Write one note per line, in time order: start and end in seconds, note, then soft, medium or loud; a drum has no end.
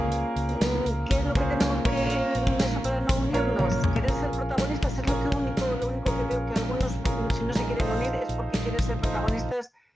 0.00 0.23 C#2 loud
0.00 0.77 A#3 loud
0.00 0.77 C#4 medium
0.00 0.77 F4 medium
0.00 0.78 G#4 medium
0.00 0.78 A#4 loud
0.00 1.37 C5 medium
0.00 1.87 F5 medium
0.12 closed hi-hat medium
0.36 0.54 C#2 loud
0.36 closed hi-hat medium
0.49 closed hi-hat soft
0.61 0.79 C#2 loud
0.61 snare loud
0.61 closed hi-hat loud
0.61 tambourine medium
0.86 1.04 C#2 loud
0.86 closed hi-hat medium
1.11 1.28 C#2 loud
1.11 kick medium
1.11 closed hi-hat loud
1.35 1.53 C#2 loud
1.35 1.83 A#3 medium
1.35 1.84 C#4 medium
1.35 1.84 F4 medium
1.35 1.86 G#4 medium
1.35 1.86 C5 medium
1.35 kick loud
1.35 closed hi-hat medium
1.60 1.78 C#2 loud
1.60 snare loud
1.60 closed hi-hat medium
1.60 tambourine medium
1.85 2.21 A#1 loud
1.85 2.75 A#3 loud
1.85 2.76 C#4 medium
1.85 2.76 F4 medium
1.85 2.76 A#4 medium
1.85 2.76 C#5 loud
1.85 kick loud
1.85 crash medium
1.97 closed hi-hat medium
2.10 closed hi-hat medium
2.35 2.53 A#1 loud
2.35 closed hi-hat medium
2.47 kick medium
2.59 2.77 A#1 loud
2.59 snare loud
2.59 closed hi-hat medium
2.59 tambourine medium
2.84 3.02 A#1 medium
2.84 closed hi-hat medium
3.09 3.27 A#1 loud
3.09 kick loud
3.09 closed hi-hat loud
3.33 3.51 A#1 loud
3.33 4.01 A#3 medium
3.33 4.01 C#4 medium
3.33 4.02 F4 medium
3.33 3.59 A#4 medium
3.33 3.58 C#5 loud
3.33 closed hi-hat medium
3.58 3.76 A#1 loud
3.58 3.82 C#5 medium
3.58 3.83 F5 medium
3.58 3.82 A#5 medium
3.58 high tom medium
3.72 mid tom medium
3.83 4.01 A#1 loud
3.83 4.07 G#4 medium
3.83 4.31 C#5 medium
3.83 mid tom loud
3.96 floor tom loud
4.08 4.26 A#1 medium
4.08 4.99 C#4 medium
4.08 4.99 F4 medium
4.08 4.99 G#4 medium
4.08 4.99 A#4 medium
4.08 kick medium
4.08 closed hi-hat medium
4.33 4.51 A#1 medium
4.33 closed hi-hat medium
4.57 4.75 A#1 medium
4.57 snare medium
4.57 closed hi-hat medium
4.83 5.00 A#1 medium
4.83 kick medium
4.83 closed hi-hat medium
5.07 5.25 A#1 medium
5.07 5.98 C#4 medium
5.07 5.98 F4 medium
5.07 5.98 G#4 medium
5.07 5.98 A#4 medium
5.07 kick medium
5.07 closed hi-hat medium
5.32 5.50 A#1 medium
5.32 kick loud
5.32 closed hi-hat medium
5.57 5.75 A#1 medium
5.57 snare loud
5.57 closed hi-hat medium
5.82 6.00 A#1 medium
5.82 closed hi-hat medium
6.06 6.24 A#1 medium
6.06 6.97 C#4 medium
6.06 6.97 F4 medium
6.06 6.97 G#4 medium
6.06 6.97 A#4 medium
6.06 kick medium
6.06 closed hi-hat medium
6.31 6.49 A#1 medium
6.31 closed hi-hat medium
6.56 6.74 A#1 loud
6.56 snare loud
6.56 closed hi-hat medium
6.81 6.99 A#1 medium
6.81 kick medium
6.81 closed hi-hat medium
7.04 7.23 A#1 loud
7.04 7.79 C#4 medium
7.04 7.29 F4 medium
7.04 7.30 G#4 medium
7.04 7.29 A#4 medium
7.04 kick medium
7.04 closed hi-hat loud
7.30 7.48 A#1 medium
7.30 7.54 F4 medium
7.30 7.54 A#4 medium
7.30 kick loud
7.30 closed hi-hat medium
7.55 7.73 A#1 medium
7.55 7.78 D#4 soft
7.55 8.02 G#4 medium
7.55 7.86 A#5 medium
7.55 snare loud
7.55 closed hi-hat medium
7.79 8.16 A#1 medium
7.79 8.70 D#4 medium
7.79 8.70 F4 medium
7.79 8.70 A4 medium
7.79 8.70 C5 medium
7.79 kick loud
7.79 open hi-hat medium
7.88 8.04 F5 medium
8.05 closed hi-hat medium
8.29 8.47 A#1 medium
8.29 closed hi-hat medium
8.53 8.72 A#1 medium
8.53 snare loud
8.53 closed hi-hat medium
8.79 8.97 A#1 medium
8.79 kick medium
8.79 closed hi-hat medium
9.03 9.22 A#1 medium
9.03 9.52 D#4 medium
9.03 9.52 F4 medium
9.03 9.52 A4 medium
9.03 9.52 C5 medium
9.03 kick medium
9.03 closed hi-hat medium
9.28 9.46 A#1 medium
9.28 kick loud
9.28 closed hi-hat medium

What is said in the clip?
Mm, ¿Qué es lo que tenemos que eso para no unirnos? Querer ser protagonistas es lo que único, lo único que veo que algunos, mm, si no se quieren unir, es porque quieren ser protagonistas